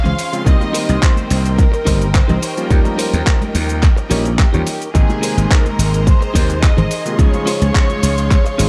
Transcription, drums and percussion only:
0.05 closed hi-hat, low conga, shaker
0.19 open hi-hat, shaker
0.33 closed hi-hat, shaker
0.46 kick, closed hi-hat, shaker
0.61 closed hi-hat, high bongo, high conga, shaker
0.74 open hi-hat, shaker
0.89 closed hi-hat, shaker
1.02 kick, clap, closed hi-hat, shaker
1.16 closed hi-hat, high conga, shaker
1.30 open hi-hat, shaker
1.46 closed hi-hat, shaker
1.58 kick, closed hi-hat, shaker
1.74 closed hi-hat, shaker
1.86 kick, open hi-hat, shaker
2.02 closed hi-hat, shaker
2.15 kick, clap, closed hi-hat, shaker
2.29 closed hi-hat, low conga, shaker
2.43 open hi-hat, shaker
2.57 closed hi-hat, shaker
2.71 kick, closed hi-hat, shaker
2.85 closed hi-hat, high bongo, high conga, shaker
2.99 open hi-hat, shaker
3.14 closed hi-hat, shaker
3.27 kick, clap, closed hi-hat, shaker
3.42 closed hi-hat, high conga, shaker
3.55 open hi-hat, shaker
3.69 closed hi-hat, shaker
3.83 kick, clap, closed hi-hat, shaker
3.97 closed hi-hat, shaker
4.11 open hi-hat, shaker
4.25 closed hi-hat, high bongo, shaker
4.39 kick, clap, closed hi-hat, shaker
4.54 closed hi-hat, low conga, shaker
4.67 open hi-hat, shaker
4.82 closed hi-hat, shaker
4.95 kick, closed hi-hat, shaker
5.09 closed hi-hat, high bongo, high conga, shaker
5.23 open hi-hat, shaker
5.38 closed hi-hat, shaker
5.51 kick, clap, closed hi-hat, shaker
5.65 closed hi-hat, high conga, shaker
5.79 open hi-hat, shaker
5.94 closed hi-hat, shaker
6.07 kick, closed hi-hat, shaker
6.22 closed hi-hat, shaker
6.35 kick, open hi-hat, shaker
6.50 closed hi-hat, shaker
6.63 kick, clap, closed hi-hat, shaker
6.78 closed hi-hat, low conga, shaker
6.91 open hi-hat, shaker
7.06 closed hi-hat, shaker
7.19 kick, closed hi-hat, shaker
7.34 closed hi-hat, high bongo, high conga, shaker
7.47 open hi-hat, shaker
7.62 closed hi-hat, shaker
7.75 kick, clap, closed hi-hat, shaker
7.90 closed hi-hat, high conga, shaker
8.03 open hi-hat, shaker
8.18 closed hi-hat, shaker
8.31 kick, clap, closed hi-hat, shaker
8.46 closed hi-hat, shaker
8.59 open hi-hat, shaker

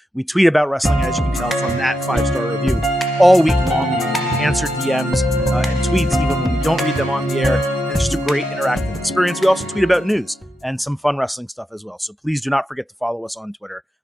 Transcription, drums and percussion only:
0.85 kick, cabasa
1.03 high conga, cabasa
1.18 kick, high conga
1.36 cabasa
1.51 finger snap, cabasa
1.69 low conga, cabasa
2.02 cabasa
2.17 cabasa
2.35 cabasa
2.67 kick, cabasa
2.84 cabasa
3.01 finger snap, cabasa
3.35 cabasa
3.49 kick, cabasa
3.67 high conga, cabasa
3.82 high conga
4.00 cabasa
4.15 finger snap, cabasa
4.32 low conga, cabasa
4.48 kick
4.66 cabasa
4.81 cabasa
4.99 cabasa
5.14 kick, low conga
5.31 cabasa
5.47 cabasa
5.64 finger snap, cabasa
5.97 high conga, cabasa
6.13 kick, cabasa
6.30 high conga, cabasa
6.45 kick, high conga
6.64 cabasa
6.78 finger snap, cabasa
6.96 low conga, cabasa
7.29 cabasa
7.45 cabasa
7.62 cabasa
7.95 kick, cabasa
8.11 cabasa
8.28 finger snap, cabasa
8.62 cabasa
8.77 kick, cabasa
8.95 high conga, cabasa
9.10 high conga
9.28 cabasa
9.43 finger snap, cabasa
9.60 low conga, cabasa
9.75 kick
9.94 cabasa
10.09 cabasa
10.27 cabasa
10.41 kick, low conga
10.60 cabasa
10.75 cabasa
10.92 finger snap, cabasa
11.25 high conga, cabasa

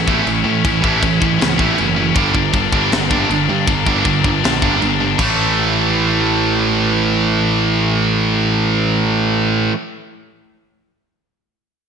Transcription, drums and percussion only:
0.08 kick
0.27 china
0.65 kick, china
0.84 kick
1.03 kick, china
1.22 kick
1.41 snare, china
1.59 kick
1.78 china
2.16 kick, china
2.35 kick
2.54 kick, china
2.73 kick
2.92 snare, china
3.11 kick
3.31 china
3.68 kick, china
3.86 kick
4.05 kick, china
4.24 kick
4.44 snare, china
4.62 kick
4.82 china
5.19 kick, crash

